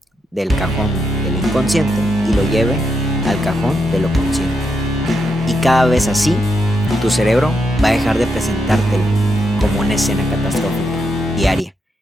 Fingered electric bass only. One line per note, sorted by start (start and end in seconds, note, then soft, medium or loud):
0.50 1.37 C#1 medium
1.42 2.28 G#1 medium
2.33 3.19 C#1 medium
3.22 4.10 E1 loud
4.14 5.01 C#1 medium
5.06 5.93 E1 medium
5.97 6.84 G#1 loud
6.87 7.74 B1 loud
7.79 8.66 C#1 loud
8.69 9.56 G#1 medium
9.61 10.48 C#1 loud
10.52 11.39 E1 loud
11.43 11.60 C#1 medium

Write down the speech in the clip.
del cajón de lo inconsciente y lo lleve al cajón de lo consciente. Y cada vez así, tu cerebro va a dejar de presentártelo como una escena catastrófica diaria,